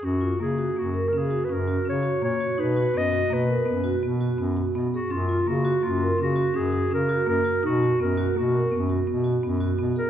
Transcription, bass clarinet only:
\new Staff \with { instrumentName = "Bass clarinet" } { \clef bass \time 7/4 \key b \lydian \tempo 4 = 166 fis,4 cis4 fis,4 cis4 fis,4 cis4 ais,8 r8 | b,4 fis,4 b,4 fis,4 b,4 fis,4 b,8 r8 | fis,4 cis4 fis,4 cis4 fis,4 cis4 fis,8 r8 | b,4 fis,4 b,4 fis,4 b,4 fis,4 b,8 r8 | }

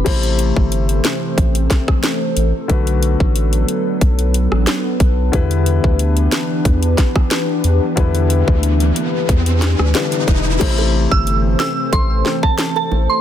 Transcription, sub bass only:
\new Staff \with { instrumentName = "Sub bass" } { \clef bass \time 4/4 \key a \dorian \tempo 4 = 91 a,,8. g,,8. r8 a,,8 r4 a,,16 r16 | b,,8. a,,8. r8 b,,8. a,,16 r8 b,,8 | e,8. d,8. r8 e,8 r4 e,16 r16 | e,8. d,8. r8 e,8. d,16 r8 e,,8 |
a,,8. g,,8. r8 a,,8 r4 a,,16 r16 | }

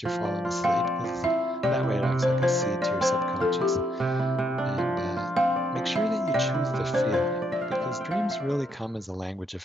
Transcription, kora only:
<<
  \new Staff \with { instrumentName = "Kora" } { \time 12/8 \key f \major \tempo 4. = 102 r8 d''8 f'4 d''4 e'4 g'8 e'4 d'8~ | d'8 d''8 f'4 d''4 e'4 g'8 e'4 d'8~ | d'8 d''8 f'4 d''4 e'4 g'8 e'4 d'8~ | d'8 r16 d''16 e''16 f''16 g''16 e''16 f''16 g''16 a''16 f''16 e''16 d''16 c''16 bes'16 a'16 g'16 f'16 a'16 f'16 e'16 d'16 e'16 | }
  \new Staff \with { instrumentName = "Kora" } { \clef bass \time 12/8 \key f \major f4 r8 c'4 f8 r4 c4 c4 | f4 r8 c'4 f8 r4 c4 c4 | f4 r8 c'4 f8 r4 c4 c4 | f4 r8 c'4 f8 r4 c4 c4 | }
>>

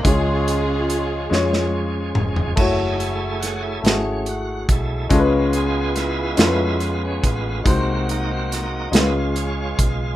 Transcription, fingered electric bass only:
\new Staff \with { instrumentName = "Fingered electric bass" } { \clef bass \time 6/8 \key fis \minor \tempo 4. = 47 cis,4. eis,4 eis,,8 | fis,,4. gis,,4 b,,8 | cis,4. eis,4 a,,8 | bis,,4. cis,4 b,,8 | }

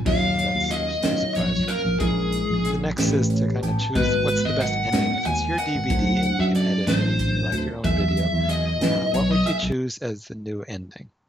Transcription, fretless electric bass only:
\new Staff \with { instrumentName = "Fretless electric bass" } { \clef bass \time 6/8 \key ees \minor \tempo 4. = 62 ees,8. ees,8. ees16 r16 bes,,8 r16 bes,,16 | bes,,8. bes,,8. a,,4 a,,16 r16 | aes,,8. aes,,8. aes,16 r16 ees,8 r16 aes,,16 | d,8. fis,8. a,,4 d,16 r16 |
e,8. e,8. e16 r16 b,,8 r16 b,,16 | }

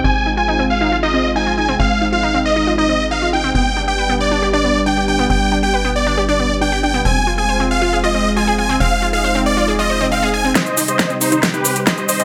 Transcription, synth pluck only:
\new Staff \with { instrumentName = "Synth pluck" } { \time 4/4 \key c \minor \tempo 4 = 137 c'16 r16 ees'16 f'16 ees'16 c'16 r16 ees'16 f'16 ees'16 c'16 r16 ees'16 f'16 ees'16 c'16 | c'16 r16 ees'16 f'16 ees'16 c'16 r16 ees'16 f'16 ees'16 c'16 r16 ees'16 f'16 ees'16 c'16 | b16 r16 d'16 g'16 b'16 b16 r16 d'16 g'16 d'16 b16 r16 d'16 g'16 d'16 b16 | b16 r16 d'16 g'16 b'16 b16 r16 d'16 g'16 d'16 b16 r16 d'16 g'16 d'16 b16 |
c'16 r16 f'16 aes'16 c''16 c'16 r16 f'16 aes'16 f'16 c'16 r16 f'16 aes'16 f'16 c'16 | c'16 r16 f'16 aes'16 c''16 c'16 r16 f'16 aes'16 f'16 c''16 c'16 c'16 aes'16 aes''16 c'16 | r8 ees'16 g'16 c''16 c'16 r16 ees'16 g'16 ees'16 c'16 r16 ees'16 g'16 ees'16 c'16 | }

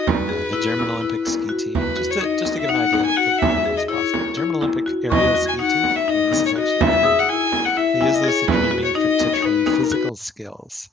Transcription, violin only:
\new Staff \with { instrumentName = "Violin" } { \time 7/8 \key e \lydian \tempo 4 = 125 b'2. r8 | b'8. cis''16 dis''8. e''16 fis''8. gis''16 fis''8 | e''8. dis''16 cis''4 r4. | dis''8. gis''16 fis''8. e''16 dis''8. cis''16 dis''8 |
e''8. fis''16 gis''8. fis''16 e''8. dis''16 cis''8 | b'8. cis''16 dis''8. cis''16 b'8. ais'16 b'8 | }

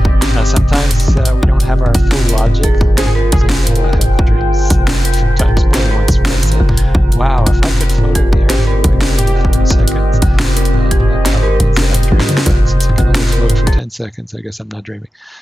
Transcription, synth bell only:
\new Staff \with { instrumentName = "Synth bell" } { \time 4/4 \key f \dorian \tempo 4 = 174 r1 | f'8 r4 f'4 bes'4 aes'8~ | aes'8 c''8 bes'2 f'8 r8 | f'8 r4 f'4 bes'4 aes'8~ |
aes'8 c''8 bes'2 f'8 r8 | f'8 r4 f'4 bes'4 g'8~ | g'8 c''8 bes'2 f'8 r8 | f'8 r4 f'4 bes'4 g'8~ |
g'8 c''8 bes'2 f'8 r8 | f'8 r4 f'4 bes'4 aes'8 | }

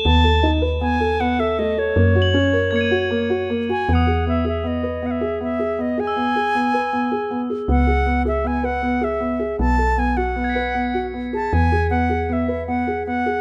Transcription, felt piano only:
\new Staff \with { instrumentName = "Felt piano" } { \time 5/4 \key e \major \tempo 4 = 157 b8 a'8 dis'8 b'8 b8 a'8 b8 a'8 a8 a'8 | ais8 fis'8 cis'8 ais'8 ais8 fis'8 ais8 fis'8 ais8 fis'8 | b8 gis'8 b8 gis'8 b8 b'8 b8 gis'8 b8 gis'8 | b8 gis'8 b8 gis'8 b8 b'8 b8 gis'8 b8 gis'8 |
b8 gis'8 b8 gis'8 b8 b'8 b8 gis'8 b8 gis'8 | b8 a'8 b8 fis'8 b8 b'8 b8 fis'8 b8 gis'8 | b8 gis'8 b8 gis'8 b8 b'8 b8 gis'8 b8 gis'8 | }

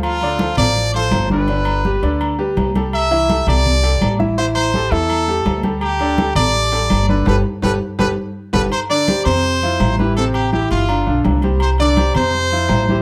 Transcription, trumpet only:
\new Staff \with { instrumentName = "Trumpet" } { \time 4/4 \key c \major \tempo 4 = 166 f'4. d''4 c''4 b'8~ | b'2~ b'8 r4. | e''4. d''2 r8 | c''8 c''4 a'2 r8 |
g'4. d''2 b'8 | b'8 r8 b'8 r8 b'8 r4 b'8 | c''8 d''4 c''2 b'8 | a'8 g'8 g'8 f'4. r4 |
c''8 d''4 c''2~ c''8 | }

